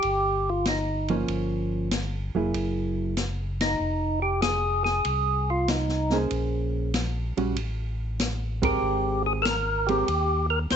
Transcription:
0.00 1.25 G1 medium
0.00 0.50 G4 medium
0.00 ride medium
0.49 0.66 F4 medium
0.65 1.17 D#4 medium
0.65 snare medium
0.65 hi-hat pedal soft
0.65 ride medium
1.08 1.88 F3 medium
1.08 1.88 A#3 medium
1.08 1.89 C#4 medium
1.08 ride soft
1.28 2.30 G1 medium
1.28 ride soft
1.91 snare medium
1.91 hi-hat pedal medium
1.91 ride medium
2.35 2.53 F1 medium
2.35 3.14 F#3 soft
2.35 3.14 A#3 medium
2.35 3.14 E4 medium
2.35 3.14 G#4 medium
2.54 3.76 F#1 medium
2.54 ride medium
3.17 snare medium
3.17 hi-hat pedal soft
3.17 ride medium
3.61 4.20 D#4 medium
3.61 snare medium
3.61 ride medium
3.79 5.01 F1 medium
4.22 4.41 G4 medium
4.42 4.83 G#4 medium
4.42 snare medium
4.42 hi-hat pedal medium
4.42 ride medium
4.84 5.50 G#4 medium
4.84 snare soft
5.05 6.27 C2 medium
5.05 ride medium
5.50 5.70 F4 medium
5.68 6.18 D#4 medium
5.68 snare medium
5.68 hi-hat pedal soft
5.68 ride medium
5.89 snare soft
6.10 6.90 A#3 medium
6.10 6.91 C#4 medium
6.10 6.91 G#4 medium
6.10 6.91 C5 medium
6.10 snare soft
6.31 7.33 A#1 medium
6.31 ride soft
6.94 snare medium
6.94 hi-hat pedal medium
6.94 ride medium
7.37 7.55 A#1 medium
7.37 7.55 G3 medium
7.37 7.55 C#4 medium
7.37 7.55 F#4 medium
7.37 ride soft
7.56 8.78 A1 medium
7.56 ride medium
8.20 snare medium
8.20 hi-hat pedal medium
8.20 ride medium
8.62 9.41 G#3 medium
8.62 9.41 C4 medium
8.62 9.41 G4 medium
8.62 9.23 G4 medium
8.62 9.42 A#4 medium
8.62 kick medium
8.62 ride medium
8.82 10.04 G#1 medium
9.26 9.33 G#4 medium
9.42 9.46 A4 medium
9.42 9.89 A#4 medium
9.42 snare medium
9.42 hi-hat pedal medium
9.42 ride medium
9.87 10.06 G#3 medium
9.87 10.06 C4 medium
9.87 10.46 G4 medium
9.87 10.07 G4 medium
9.87 10.07 A#4 medium
9.87 ride soft
10.08 10.67 D#2 medium
10.08 ride medium
10.50 10.59 A#4 medium
10.70 10.76 D2 medium
10.70 10.76 C5 medium
10.70 snare medium
10.70 hi-hat pedal soft
10.70 ride medium

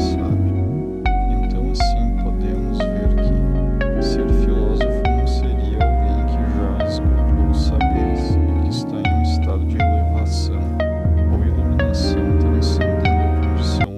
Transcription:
0.00 0.26 D#2 loud
0.00 5.01 F#3 medium
0.00 5.01 A#3 medium
0.00 1.01 C#4 medium
0.00 1.01 D#4 medium
0.00 5.01 F#4 medium
0.00 0.51 F#5 medium
0.30 0.69 F#2 loud
0.68 0.80 D#3 loud
1.05 1.77 F#1 loud
1.05 5.01 G#3 medium
1.05 5.01 C#4 medium
1.05 1.76 F#5 loud
1.80 3.01 F#1 loud
1.80 2.76 F5 medium
2.80 3.04 D#5 medium
3.05 4.26 F#1 loud
3.81 4.77 C#5 medium
4.30 4.82 F#1 loud
4.80 4.94 G#1 loud
4.80 5.04 D#5 medium
4.93 5.05 F#1 loud
5.05 5.77 B1 loud
5.05 9.01 C#3 medium
5.05 9.01 F3 medium
5.05 9.01 A#3 medium
5.05 7.03 B3 medium
5.05 9.01 D#4 medium
5.05 5.76 F#5 loud
5.80 6.82 B1 loud
5.80 6.76 F5 medium
6.80 6.94 F#2 loud
6.80 7.04 D#5 medium
6.93 7.05 B1 loud
7.05 8.26 B1 loud
7.05 9.03 C#4 medium
7.81 8.51 F#5 medium
8.30 8.69 D#2 loud
8.68 8.80 B2 loud
9.05 9.77 D#2 loud
9.05 13.84 C#3 medium
9.05 13.84 F3 medium
9.05 13.84 F#3 medium
9.05 13.84 A#3 medium
9.05 13.84 D#4 medium
9.05 9.76 F#5 loud
9.80 11.01 D#2 loud
9.80 10.76 F5 medium
10.80 11.04 D#5 medium
11.05 12.26 D#2 loud
11.79 12.76 C#5 medium
12.30 12.82 D#2 loud
12.80 12.94 F2 loud
12.80 13.04 D#5 medium
12.93 13.05 D#2 loud
13.05 13.77 D#2 loud
13.05 13.76 F#5 loud
13.80 13.84 D#2 loud
13.80 13.84 F5 medium

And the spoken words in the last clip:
sábio. Então, assim, podemos ver que ser filósofo não seria alguém que já esgotou os saberes e que está em um estado de elevação, ou iluminação transcendendo a condição